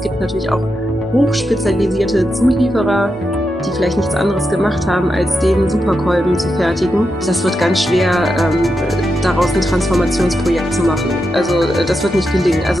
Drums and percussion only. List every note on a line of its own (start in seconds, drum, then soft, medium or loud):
7.35 shaker medium
7.48 claves soft
7.48 shaker soft
7.61 shaker medium
7.74 shaker soft
7.86 shaker medium
8.00 shaker soft
8.13 claves medium
8.13 shaker medium
8.25 shaker soft
8.38 shaker medium
8.51 shaker soft
8.64 shaker medium
8.77 shaker soft
8.90 shaker medium
9.03 shaker soft
9.16 shaker soft
9.42 shaker medium
9.55 claves soft
9.55 shaker soft
9.68 shaker medium
9.80 shaker soft
9.94 shaker medium
10.07 shaker soft
10.20 claves medium
10.20 shaker medium
10.32 shaker soft
10.45 shaker medium
10.58 shaker soft
10.71 shaker medium
10.84 shaker soft
10.97 shaker medium
11.10 shaker soft
11.23 shaker soft
11.49 shaker medium
11.62 claves medium
11.62 shaker soft
11.74 shaker medium
11.87 shaker soft
12.00 shaker medium
12.13 shaker soft
12.27 claves medium
12.27 shaker medium
12.39 shaker soft
12.52 shaker medium
12.65 shaker soft